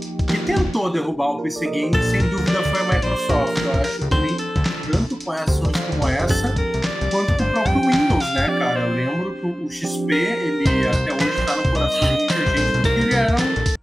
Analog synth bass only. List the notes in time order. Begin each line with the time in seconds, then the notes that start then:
0.20 F1
0.47 F1
0.57 F1
1.93 A#1
2.38 D2
2.48 D2
2.65 D2
2.92 A#1
3.03 A#1
3.30 A#2
3.57 A#1
3.74 A#1
4.02 C#2
4.11 D2
4.56 D2
4.84 C2
4.93 C2
5.48 D2
5.92 D2
6.02 F1
6.20 F#1
6.30 G1
6.74 C2
6.84 C2
7.02 C2
7.29 G1
7.39 G1
7.66 G2
7.93 G1
8.10 G1
8.38 F#1
10.66 C2
10.93 C2
11.21 A#1
11.38 A#1
11.65 C2
11.75 C2
12.02 C3
12.47 C2
12.57 A#1
12.74 B1
12.84 C2
13.12 C2
13.39 A#1
13.56 A#1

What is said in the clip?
que tentou derrubar o PC Game, sem dúvida foi a Microsoft. Eu acho que nem, tanto com ações como essa, quanto com o próprio Windows, né, cara? Eu lembro que o XP, ele até hoje está no coração de muita gente, porque ele era um,